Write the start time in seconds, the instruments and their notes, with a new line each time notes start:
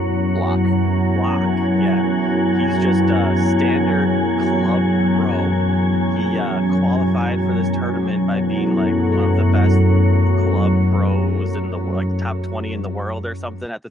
Already playing: synth drone F#2 F#3, analog synth pad F#3 B3 E4 G#4
0.38 synth texture G#5
7.72 synth drone F#2 F#3, analog synth pad F#3
7.92 analog synth pad B3
8.05 analog synth pad E4
8.19 analog synth pad A4